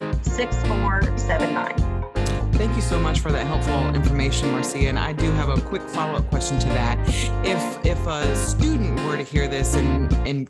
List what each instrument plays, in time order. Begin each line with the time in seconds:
Already playing: clean electric guitar G#3 C4, synth stab C5
0.13 kick, closed hi-hat
0.26 horn section D3 F3 A#3 F4, kick, closed hi-hat
0.52 fingered electric bass A#1
0.63 fingered electric bass G#1, clean electric guitar A#3 D4 F4, synth stab D4 F4 A#4 D5, closed hi-hat, tambourine
0.89 horn section G3 D#4 G4
1.02 fingered electric bass G1, horn section D3 F3 A#3 F4, kick, cross-stick, closed hi-hat
1.27 closed hi-hat
1.39 clean electric guitar A#3 D4 F4, synth stab D4 F4 A#4 D5, closed hi-hat, tambourine
1.64 closed hi-hat
1.78 fingered electric bass F1, horn section C3 F3 G#3 F4, kick, closed hi-hat
2.02 synth stab G#4 C5, high woodblock
2.15 fingered electric bass G1, horn section D3 A#3 D4, clean electric guitar G#3 C4 F4, synth stab C4 F4 G#4 C5, closed hi-hat, tambourine
2.40 fingered electric bass G#1, closed hi-hat
2.53 fingered electric bass A#1, horn section C3 F3 G#3 F4, kick, cross-stick, closed hi-hat
2.77 closed hi-hat
2.90 fingered electric bass G#1, clean electric guitar G#3 C4 F4, synth stab C4 F4 G#4 C5, closed hi-hat, tambourine
3.15 kick, closed hi-hat
3.29 horn section D3 F3 A#3 F4, kick, closed hi-hat
3.54 fingered electric bass A#1
3.67 fingered electric bass D2, clean electric guitar A#3 D4 F4, synth stab D4 F4 A#4 D5, closed hi-hat, tambourine
3.92 horn section G3 D#4 G4
4.04 fingered electric bass A#1, horn section D3 F3 A#3 F4, kick, cross-stick, closed hi-hat
4.29 closed hi-hat
4.42 clean electric guitar A#3 D4 F4, synth stab D4 F4 A#4 D5, cross-stick, closed hi-hat, tambourine
4.67 cross-stick, closed hi-hat
4.81 fingered electric bass G#1, horn section C3 D#3 G#3 D#4, kick, closed hi-hat
5.04 synth stab G#4 C5, high woodblock
5.17 fingered electric bass G#1, horn section D3 A#3 D4, clean electric guitar D#3 G#3 C4, synth stab C4 D#4 G#4 C5, closed hi-hat, tambourine
5.42 fingered electric bass C2, closed hi-hat
5.56 horn section C3 D#3 G#3 D#4, kick, cross-stick, closed hi-hat
5.80 closed hi-hat
5.93 clean electric guitar D#3 G#3 C4, synth stab C4 D#4 G#4 C5, closed hi-hat, tambourine
6.17 kick, closed hi-hat
6.32 horn section D3 F3 A#3 F4, kick, closed hi-hat
6.57 fingered electric bass A#1
6.69 fingered electric bass G#1, clean electric guitar A#3 D4 F4, synth stab D4 F4 A#4 D5, closed hi-hat, tambourine
6.95 horn section G3 D#4 G4
7.07 fingered electric bass G1, horn section D3 F3 A#3 F4, kick, cross-stick, closed hi-hat
7.33 closed hi-hat
7.45 clean electric guitar A#3 D4 F4, synth stab D4 F4 A#4 D5, closed hi-hat, tambourine
7.70 cross-stick, closed hi-hat
7.84 fingered electric bass F1, horn section C3 F3 G#3 F4, kick, closed hi-hat
8.08 synth stab G#4 C5, high woodblock
8.21 fingered electric bass G1, horn section G3 D#4 G4, clean electric guitar G#3 C4 F4, synth stab C4 F4 G#4 C5, closed hi-hat, tambourine
8.46 fingered electric bass G#1, closed hi-hat
8.59 fingered electric bass A#1, horn section C3 F3 G#3 F4, kick, cross-stick, closed hi-hat
8.83 closed hi-hat
8.97 clean electric guitar G#3 C4 F4, synth stab C4 F4 G#4 C5, open hi-hat, tambourine
9.21 closed hi-hat
9.36 horn section D3 F3 A#3 F4, kick, closed hi-hat
9.61 fingered electric bass A#1
9.73 fingered electric bass D2, clean electric guitar A#3 D4 F4, synth stab D4 F4 A#4 D5, closed hi-hat, tambourine
9.97 horn section G3 D#4 G4
10.10 fingered electric bass A#1, horn section D3 F3 A#3 F4, kick, cross-stick, closed hi-hat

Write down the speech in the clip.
6479. Thank you so much for that helpful information, Marcia. And I do have a quick follow-up question to that. If if a student were to hear this and and